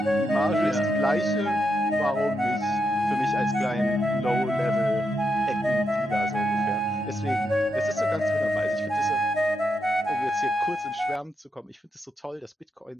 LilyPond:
<<
  \new Staff \with { instrumentName = "Flute" } { \time 4/4 \key cis \minor \tempo 4 = 129 cis''8 dis''8 e''8 dis''4. gis''4 | dis''8 e''8 fis''8 gis''2 fis''8 | dis''8 e''8 fis''8 e''4. gis''4 | dis''8 e''8 fis''8 gis''2 fis''8 |
cis''8 dis''8 e''8 dis''4. gis''4 | dis''8 e''8 fis''8 gis''2 fis''8 | }
  \new Staff \with { instrumentName = "Ambient pad" } { \time 4/4 \key cis \minor << { <gis, dis' cis''>1 | <cis e' e''>1~ | <cis e' e''>1 | <gis, dis' cis''>1~ |
<gis, dis' cis''>1 | r1 | } \\ { gis1 | gis1~ | gis1~ | gis1~ |
gis1 | r1 | } >> }
>>